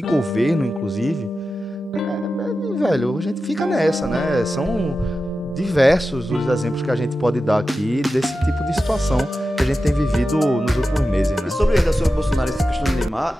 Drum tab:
CC |------------------------------------------------|------------------------------------------------|------------------------------------------------|------------------------------------------------|
SH |------------------------------------------------|------------------------------------------------|------------------------------------------------|------------------------------------------------|
CP |------------------------------------------------|------------------------------------------------|------------------------------------------------|------------------------------------------------|
SD |------------------------------------------------|------------------------------------------------|------------------------------------------------|------------------------o-------o---o-----------|
FT |------------------------------------------------|------------------------------------------------|------------------------------------------------|----------------------------------------o-------|
BD |------------------------------------------------|------------------------------------------------|------------------------------------------------|------------------------------------------------|

CC |x-----------------------------------------------|------------------------------------------------|
SH |x-----x--x--x-----x--x--x-----x--x--x-----x--x--|x-----x--x--x-----x--x--x-----x--x--x-----x--x--|
CP |------------------x-----------------------x-----|------------------x-----------------------x-----|
SD |r--------r--------r-----------r--------------r--|r--------r--------r-----------r--------------r--|
FT |------------------------------------------------|------------------------------------------------|
BD |o-----------------o-----o-----o-----------------|o-----------------o-----o-----o-----o-----------|